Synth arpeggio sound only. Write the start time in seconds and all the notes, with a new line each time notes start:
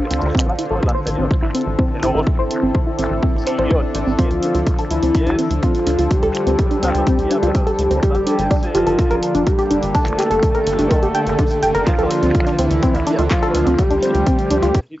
0.11 C4
0.35 C4
0.59 E4
0.71 A4
0.95 C5
1.19 C4
1.43 E4
1.55 C4
1.79 C4
2.03 E4
2.15 A4
2.39 C5
2.63 C4
2.87 E4
2.99 C4
3.23 C4
3.47 C5
3.59 C5
3.83 C4
4.07 C4
4.19 C4
4.43 D4
4.55 F4
4.79 A4
5.03 C4
5.27 D4
5.39 C4
5.63 C4
5.87 D4
5.99 F4
6.23 A4
6.47 C4
6.71 D4
6.83 C4
7.07 C4
7.31 D4
7.43 F4
7.67 A4
7.91 C4
8.15 G4
8.27 D4
8.51 D4
8.75 G4
8.87 A4
9.11 A#4
9.35 D4
9.59 G4
9.71 D4
9.95 D4
10.19 G4
10.31 A4
10.55 A#4
10.79 D4
11.03 G4
11.15 G5
11.39 D4
11.63 G5
11.75 A#4
11.99 A4
12.23 C4
12.47 D4
12.59 C4
12.83 C4
13.07 D4
13.19 F4
13.43 A4
13.67 C4
13.91 D4
14.03 C4
14.27 C4
14.51 D4
14.63 F4